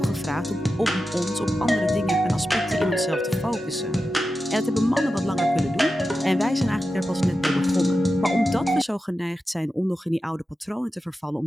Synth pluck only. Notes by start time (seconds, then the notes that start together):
1.68 D#5
2.09 F#5
2.51 F5
2.71 D#5
2.92 C#5
3.13 B4
4.96 C#5
5.38 F5
5.80 D#5
6.00 C#5
8.25 F5
8.67 F#5